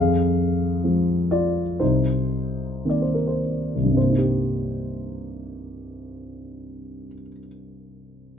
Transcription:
0, 0, Header, 1, 2, 480
1, 0, Start_track
1, 0, Key_signature, -3, "minor"
1, 0, Tempo, 906344
1, 444, Tempo, 967742
1, 924, Tempo, 1045296
1, 1404, Tempo, 1125704
1, 1879, Time_signature, 4, 2, 24, 8
1, 2364, Tempo, 1084991
1, 3814, End_track
2, 0, Start_track
2, 0, Title_t, "Grand piano"
2, 0, Program_c, 0, 0
2, 0, Note_on_c, 0, 41, 50
2, 0, Note_on_c, 0, 68, 49
2, 0, Note_on_c, 0, 77, 69
2, 61, Control_c, 0, 64, 127
2, 443, Note_on_c, 0, 53, 28
2, 443, Note_on_c, 0, 56, 25
2, 445, Note_on_c, 0, 60, 28
2, 661, Note_off_c, 0, 68, 0
2, 662, Note_off_c, 0, 77, 0
2, 678, Note_on_c, 0, 74, 60
2, 680, Note_on_c, 0, 65, 45
2, 828, Note_off_c, 0, 53, 0
2, 828, Note_off_c, 0, 56, 0
2, 829, Note_off_c, 0, 60, 0
2, 907, Note_off_c, 0, 41, 0
2, 907, Note_off_c, 0, 65, 0
2, 919, Note_on_c, 0, 72, 52
2, 920, Note_on_c, 0, 63, 42
2, 929, Note_on_c, 0, 36, 44
2, 930, Note_off_c, 0, 74, 0
2, 930, Control_c, 0, 64, 0
2, 1022, Control_c, 0, 64, 127
2, 1404, Note_on_c, 0, 51, 32
2, 1405, Note_on_c, 0, 58, 26
2, 1406, Note_on_c, 0, 60, 31
2, 1408, Note_off_c, 0, 72, 0
2, 1409, Note_off_c, 0, 63, 0
2, 1422, Note_on_c, 0, 74, 43
2, 1475, Note_on_c, 0, 72, 36
2, 1477, Note_off_c, 0, 74, 0
2, 1528, Note_on_c, 0, 70, 36
2, 1530, Note_off_c, 0, 72, 0
2, 1583, Note_off_c, 0, 70, 0
2, 1584, Note_on_c, 0, 72, 38
2, 1638, Note_off_c, 0, 72, 0
2, 1782, Note_off_c, 0, 36, 0
2, 1784, Note_off_c, 0, 51, 0
2, 1785, Note_off_c, 0, 58, 0
2, 1786, Note_off_c, 0, 60, 0
2, 1789, Note_on_c, 0, 36, 36
2, 1823, Note_on_c, 0, 43, 30
2, 1859, Note_on_c, 0, 48, 31
2, 1881, Note_on_c, 0, 72, 44
2, 1884, Control_c, 0, 64, 0
2, 1897, Note_on_c, 0, 58, 28
2, 1934, Note_on_c, 0, 63, 28
2, 1949, Control_c, 0, 64, 127
2, 1967, Note_on_c, 0, 67, 38
2, 3227, Note_off_c, 0, 36, 0
2, 3262, Note_off_c, 0, 43, 0
2, 3300, Note_off_c, 0, 48, 0
2, 3323, Note_off_c, 0, 72, 0
2, 3340, Note_off_c, 0, 58, 0
2, 3378, Note_off_c, 0, 63, 0
2, 3412, Note_off_c, 0, 67, 0
2, 3814, End_track
0, 0, End_of_file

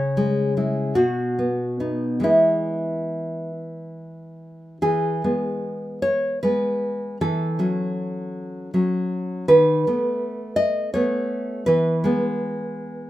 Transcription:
0, 0, Header, 1, 2, 480
1, 0, Start_track
1, 0, Key_signature, 4, "major"
1, 0, Tempo, 802139
1, 828, Tempo, 862069
1, 1305, Time_signature, 6, 3, 24, 8
1, 2748, Tempo, 796813
1, 3708, Tempo, 766284
1, 5628, Tempo, 732601
1, 7990, End_track
2, 0, Start_track
2, 0, Title_t, "Nylon-string guitar"
2, 0, Program_c, 0, 24
2, 0, Note_on_c, 0, 49, 46
2, 0, Note_on_c, 0, 73, 70
2, 102, Note_on_c, 0, 56, 41
2, 333, Note_off_c, 0, 56, 0
2, 340, Note_on_c, 0, 56, 27
2, 342, Note_on_c, 0, 64, 29
2, 550, Note_off_c, 0, 73, 0
2, 557, Note_off_c, 0, 49, 0
2, 557, Note_off_c, 0, 56, 0
2, 557, Note_off_c, 0, 64, 0
2, 569, Note_on_c, 0, 66, 56
2, 574, Note_on_c, 0, 47, 42
2, 829, Note_on_c, 0, 59, 29
2, 1053, Note_off_c, 0, 59, 0
2, 1059, Note_on_c, 0, 59, 32
2, 1061, Note_on_c, 0, 63, 32
2, 1278, Note_off_c, 0, 66, 0
2, 1280, Note_off_c, 0, 63, 0
2, 1281, Note_off_c, 0, 47, 0
2, 1281, Note_off_c, 0, 59, 0
2, 1281, Note_on_c, 0, 52, 40
2, 1288, Note_on_c, 0, 56, 29
2, 1301, Note_on_c, 0, 59, 30
2, 1304, Note_on_c, 0, 64, 46
2, 2009, Note_off_c, 0, 64, 0
2, 2712, Note_off_c, 0, 52, 0
2, 2716, Note_off_c, 0, 56, 0
2, 2722, Note_off_c, 0, 59, 0
2, 2742, Note_on_c, 0, 68, 54
2, 2744, Note_on_c, 0, 52, 43
2, 2978, Note_off_c, 0, 52, 0
2, 2995, Note_on_c, 0, 56, 33
2, 2996, Note_on_c, 0, 59, 35
2, 3441, Note_off_c, 0, 68, 0
2, 3465, Note_on_c, 0, 73, 57
2, 3686, Note_off_c, 0, 56, 0
2, 3686, Note_off_c, 0, 59, 0
2, 3695, Note_off_c, 0, 73, 0
2, 3709, Note_on_c, 0, 71, 50
2, 3713, Note_on_c, 0, 56, 31
2, 3720, Note_on_c, 0, 59, 34
2, 4172, Note_off_c, 0, 56, 0
2, 4176, Note_off_c, 0, 59, 0
2, 4176, Note_off_c, 0, 71, 0
2, 4200, Note_on_c, 0, 52, 44
2, 4201, Note_on_c, 0, 69, 57
2, 4430, Note_off_c, 0, 52, 0
2, 4437, Note_on_c, 0, 54, 32
2, 4441, Note_on_c, 0, 61, 42
2, 5134, Note_off_c, 0, 54, 0
2, 5136, Note_off_c, 0, 61, 0
2, 5156, Note_on_c, 0, 54, 33
2, 5160, Note_on_c, 0, 61, 35
2, 5373, Note_off_c, 0, 69, 0
2, 5600, Note_off_c, 0, 54, 0
2, 5602, Note_off_c, 0, 61, 0
2, 5623, Note_on_c, 0, 71, 68
2, 5626, Note_on_c, 0, 51, 46
2, 5856, Note_off_c, 0, 51, 0
2, 5878, Note_on_c, 0, 57, 35
2, 5880, Note_on_c, 0, 59, 37
2, 6311, Note_off_c, 0, 71, 0
2, 6329, Note_on_c, 0, 75, 65
2, 6560, Note_off_c, 0, 57, 0
2, 6561, Note_off_c, 0, 59, 0
2, 6564, Note_off_c, 0, 75, 0
2, 6575, Note_on_c, 0, 73, 65
2, 6583, Note_on_c, 0, 57, 35
2, 6585, Note_on_c, 0, 59, 38
2, 7036, Note_off_c, 0, 57, 0
2, 7036, Note_off_c, 0, 59, 0
2, 7039, Note_off_c, 0, 73, 0
2, 7050, Note_on_c, 0, 71, 63
2, 7060, Note_on_c, 0, 52, 46
2, 7296, Note_off_c, 0, 52, 0
2, 7297, Note_on_c, 0, 56, 41
2, 7306, Note_on_c, 0, 59, 43
2, 7990, Note_off_c, 0, 56, 0
2, 7990, Note_off_c, 0, 59, 0
2, 7990, Note_off_c, 0, 71, 0
2, 7990, End_track
0, 0, End_of_file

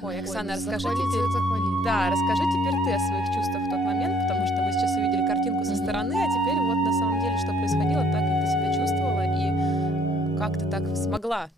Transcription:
0, 0, Header, 1, 4, 480
1, 0, Start_track
1, 0, Key_signature, 6, "major"
1, 0, Tempo, 500000
1, 10725, End_track
2, 0, Start_track
2, 0, Title_t, "Ocarina"
2, 0, Program_c, 0, 79
2, 806, Note_on_c, 0, 85, 84
2, 1716, Note_off_c, 0, 85, 0
2, 1716, Note_on_c, 0, 85, 55
2, 1797, Note_on_c, 0, 82, 87
2, 1811, Note_off_c, 0, 85, 0
2, 2619, Note_on_c, 0, 80, 76
2, 2633, Note_off_c, 0, 82, 0
2, 2666, Note_on_c, 0, 82, 62
2, 2680, Note_off_c, 0, 80, 0
2, 2747, Note_on_c, 0, 80, 80
2, 2761, Note_off_c, 0, 82, 0
2, 3560, Note_on_c, 0, 78, 90
2, 3575, Note_off_c, 0, 80, 0
2, 5630, Note_off_c, 0, 78, 0
2, 5893, Note_on_c, 0, 82, 98
2, 6837, Note_on_c, 0, 80, 76
2, 6851, Note_off_c, 0, 82, 0
2, 7519, Note_on_c, 0, 78, 79
2, 7533, Note_off_c, 0, 80, 0
2, 9473, Note_off_c, 0, 78, 0
2, 10725, End_track
3, 0, Start_track
3, 0, Title_t, "Singing bowl"
3, 0, Program_c, 1, 14
3, 0, Note_on_c, 1, 54, 59
3, 509, Note_off_c, 1, 54, 0
3, 7403, Note_on_c, 1, 51, 41
3, 10725, Note_off_c, 1, 51, 0
3, 10725, End_track
4, 0, Start_track
4, 0, Title_t, "Ambient pad"
4, 0, Program_c, 2, 92
4, 94, Note_on_c, 2, 42, 72
4, 10725, Note_off_c, 2, 42, 0
4, 10725, End_track
0, 0, End_of_file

